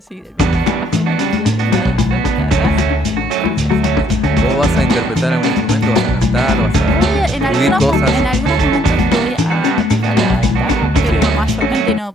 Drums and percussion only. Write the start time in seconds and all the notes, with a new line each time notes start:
0.39 kick, closed hi-hat, shekere
0.53 kick, closed hi-hat
0.66 closed hi-hat, high conga, shekere
0.93 closed hi-hat, high conga, shekere
1.19 closed hi-hat, shekere
1.32 closed hi-hat, high conga
1.46 closed hi-hat, shekere
1.59 closed hi-hat
1.73 closed hi-hat, high conga, shekere
1.85 kick
1.98 kick, closed hi-hat, high conga, shekere
2.25 kick, closed hi-hat, shekere
2.51 kick, closed hi-hat, shekere
2.65 kick, high conga
2.78 closed hi-hat, high conga, shekere
3.05 closed hi-hat, high conga, shekere
3.31 closed hi-hat, shekere
3.45 high conga
3.58 closed hi-hat, shekere
3.72 high conga
3.84 closed hi-hat, high conga, shekere
3.97 kick
4.10 kick, closed hi-hat, high conga, shekere
4.23 closed hi-hat
4.36 kick, closed hi-hat, high conga, shekere
4.50 closed hi-hat
4.63 kick, closed hi-hat, shekere
4.76 kick, closed hi-hat, high conga
4.89 snare, closed hi-hat, high conga, shekere
5.16 closed hi-hat, shekere
5.43 snare, closed hi-hat, shekere
5.56 closed hi-hat, high conga
5.69 closed hi-hat, shekere
5.82 closed hi-hat, high conga
5.95 snare, closed hi-hat, high conga, shekere
6.09 kick
6.21 kick, closed hi-hat, high conga, shekere
6.36 snare
6.48 kick, closed hi-hat, high conga, shekere
6.74 kick, closed hi-hat, shekere
6.88 kick, high conga
7.01 snare, closed hi-hat, high conga, shekere
7.27 closed hi-hat, shekere
7.53 closed hi-hat, shekere
7.68 high conga
7.80 closed hi-hat, shekere
8.06 snare, closed hi-hat, high conga, shekere
8.20 kick
8.33 kick, closed hi-hat, high conga, shekere
8.46 snare, closed hi-hat
8.59 kick, closed hi-hat, shekere
8.73 closed hi-hat
8.86 kick, closed hi-hat, shekere
8.99 kick, closed hi-hat, high conga
9.12 snare, closed hi-hat, high conga, claves, shekere
9.38 closed hi-hat, shekere
9.51 claves
9.64 closed hi-hat, shekere
9.78 closed hi-hat, high conga
9.90 closed hi-hat, claves, shekere
10.04 closed hi-hat
10.17 snare, closed hi-hat, high conga, shekere
10.30 kick
10.43 kick, closed hi-hat, high conga, claves, shekere
10.69 kick, closed hi-hat, claves, shekere
10.96 kick, closed hi-hat, shekere
11.09 kick
11.21 snare, closed hi-hat, high conga, claves, shekere
11.48 closed hi-hat, high conga, shekere
11.61 claves
11.74 closed hi-hat, shekere
11.88 high conga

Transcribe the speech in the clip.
Sí, bajo, batería, teclado, dos guitarras, corista, sí, sí. esos ¿Vos vas a interpretar algún instrumento? ¿Vas a cantar? ¿Vas a Voy en, algunos, cosas? en algunos momentos voy a tocar la guitarra, pero Sí. mayormente no,